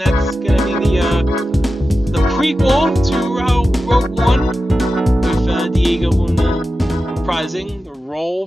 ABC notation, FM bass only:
X:1
M:4/4
L:1/16
Q:"Swing 16ths" 1/4=114
K:C#m
V:1 name="FM bass" clef=bass
C,,2 z B,,, z2 C,,2 B,,,2 z C,, z C,, G,,, =G,,, | F,,, z2 G,,, F,,, z F,, z2 C,, C,,2 ^A,,, A,,, z ^B,,, | B,,,2 z A,,, z2 B,,,2 A,,,2 z B,,, z B,,, F,, ^E,, | E,, z2 F,, E,, z E, z2 B,,, B,,,2 G,,, G,,, z ^E,, |]